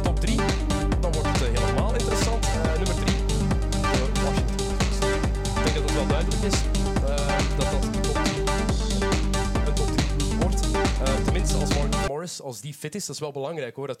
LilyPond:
<<
  \new Staff \with { instrumentName = "Analog polysynth" } { \time 4/4 \key c \dorian \tempo 4 = 139 r8. <g d' g'>16 r8 <g d' g'>16 r4 <g d' g'>16 r8 <g d' g'>16 r16 | r8. <g d' g'>16 r8 <g d' g'>16 r16 <g d' g'>16 r4. r16 | r8. <g d' g'>16 r8 <g d' g'>16 r4. r16 <g d' g'>16 r16 | r8. <g d' g'>16 r8 <g d' g'>16 r16 <g d' g'>16 r4. r16 |
r8. <g d' g'>16 r8 <g d' g'>16 r4 <g d' g'>16 r8 <g d' g'>16 r16 | r8. <g d' g'>16 r8 <g d' g'>16 r16 <g d' g'>16 r4. r16 | r8. <g d' g'>16 r8 <g d' g'>16 r4. r16 <g d' g'>16 r16 | }
  \new Staff \with { instrumentName = "Synth arpeggio sound" } { \time 4/4 \key c \dorian g'16 g16 a16 g16 g'16 ees'16 g16 g'16 g16 a16 g16 d'16 bes16 a16 g16 g'16 | a16 g16 g'16 ees'16 g16 g'16 g16 a16 g16 g'16 ees'16 g16 g'16 g16 a16 g16 | g'16 ees'16 g16 g'16 g16 a16 g16 g'16 ees'16 g16 g'16 g16 a16 g16 g'16 ees'16 | g16 g'16 g16 a16 g16 g'16 ees'16 g16 g'16 g16 a16 g16 g'16 ees'16 g16 g'16 |
g16 a16 g16 g'16 ees'16 g16 g'16 g16 a16 g16 g'16 ees'16 g16 g'16 g16 a16 | g16 a16 g16 g'16 ees'16 g16 g'16 g16 a16 g16 g'16 ees'16 g16 g'16 g16 a16 | g16 g'16 ees'16 g16 g'16 g16 a16 g16 g'16 ees'16 g16 g'16 g16 a16 g16 g'16 | }
  \new Staff \with { instrumentName = "Synth drone" } { \clef bass \time 4/4 \key c \dorian <g, d>1~ | <g, d>1~ | <g, d>1~ | <g, d>1~ |
<g, d>1 | <g, d>1~ | <g, d>1 | }
  \new Staff \with { instrumentName = "Sub bass" } { \clef bass \time 4/4 \key c \dorian r16 g,,16 g,,16 g,,16 r8 g,,16 g,,16 r16 g,,16 g,,16 g,,16 r16 g,,16 g,,16 g,,16 | r16 g,,16 g,,16 g,,16 r8 g,,16 g,,16 r16 g,,16 g,,16 g,,16 r16 g,,16 g,,16 g,,16 | r16 g,,16 g,,16 g,,16 r8 g,,16 g,,16 r16 g,,16 g,,16 g,,16 r16 g,,16 g,,16 g,,16 | r16 g,,16 g,,16 g,,16 r8 g,,16 g,,16 r16 g,,16 g,,16 g,,16 r16 g,,16 g,,16 g,,16 |
r16 g,,16 g,,16 g,,16 r8 g,,16 g,,16 r16 g,,16 g,,16 g,,16 r16 g,,16 g,,16 g,,16 | r16 g,,16 g,,16 g,,16 r8 g,,16 g,,16 r16 g,,16 g,,16 g,,16 r16 g,,16 g,,16 g,,16 | r16 g,,16 g,,16 g,,16 r8 g,,16 g,,16 r16 g,,16 g,,16 g,,16 r16 g,,16 g,,16 g,,16 | }
  \new DrumStaff \with { instrumentName = "Drums" } \drummode { \time 4/4 <hh bd toml>16 hh16 <hho toml>16 hh16 <hh bd sn toml>16 hh16 <hho bd toml>16 hh16 <hh bd toml>16 hh16 <hho toml>16 hh16 <hh bd sn toml>16 hh16 <hho toml>16 hh16 | <hh bd toml>16 hh16 <hho cymr toml>16 hh16 <hh bd sn toml>16 hh16 <hho cymr toml>16 hh16 <hh bd toml>16 hh16 <hho cymr toml>16 hh16 <hh bd sn toml>16 hh16 <hho cymr toml>16 hh16 | <hh bd toml>16 hh16 <hho cymr toml>16 hh16 <hh bd sn toml>16 hh16 <hho cymr toml>16 hh16 <hh bd toml>16 hh16 <hho cymr toml>16 hh16 <hh bd sn toml>16 hh16 <hho cymr toml>16 hh16 | <hh bd toml>16 hh16 <hho cymr toml>16 hh16 <hh bd sn toml>16 hh16 <hho cymr toml>16 hh16 <hh bd toml>16 hh16 <hho cymr toml>16 hh16 <hh bd sn toml>16 hh16 <hho cymr toml>16 hh16 |
<hh bd toml>16 hh16 <hho cymr toml>16 <hh sn>16 <hh bd sn toml>16 hh16 <hho bd cymr toml>16 hh16 <hh toml>16 hh16 <hho cymr toml>16 hh16 <hh sn toml>16 hh16 <hho cymr toml>16 hh16 | <cymc hh bd toml>16 hh16 <hho cymr toml>16 hh16 <hh bd sn toml>16 hh16 <hho cymr toml>16 hh16 <hh bd toml>16 hh16 <hho cymr toml>16 hh16 <hh bd sn toml>16 hh16 <hho cymr toml>16 hh16 | <hh bd toml>16 hh16 <hho cymr toml>16 hh16 <hh bd sn toml>16 hh16 <hho cymr toml>16 hh16 <hh bd toml>16 hh16 <hho cymr toml>16 hh16 <hh bd sn toml>16 hh16 <hho cymr toml>16 hh16 | }
>>